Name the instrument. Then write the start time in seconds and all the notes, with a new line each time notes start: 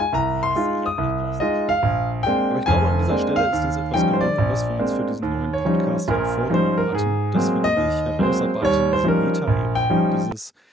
grand piano
0.00 G#5
0.13 C2 A#5
0.43 C6
0.55 G#3 D#4 F4
0.86 D#6
0.98 C2
1.40 G#3 D#4 F4 D#5
1.69 F5
1.83 A#1
2.23 G#3 A#3 C4 D4 G5
2.66 F1 F2 G#5
3.10 G#3 A#3 C4 D4
3.36 F5
3.53 D#2
3.94 F3 G3 C#4 D#4 G5
4.13 C5
4.21 D5
4.38 A#1
4.79 G#3 A#3 C4 D4
5.22 D#2
5.53 C#5
5.65 F3 G3 C#4 D#4
6.08 A#1 A#2 A#4
6.50 F3 G3 C#4 D#4
6.54 C5
6.78 A#4
6.92 G#2 G#4
7.35 F#3 G#3 A#3 C4
7.64 D#5
7.77 D#2
8.19 F#3 G#3 A#3 C4
8.23 C5
8.61 D#2 G3 C#5
8.93 C5
9.04 F3 G3 C#4 D#4
9.08 A#4
9.48 A#1
9.75 G5
9.90 F3 G3 C#4 D#4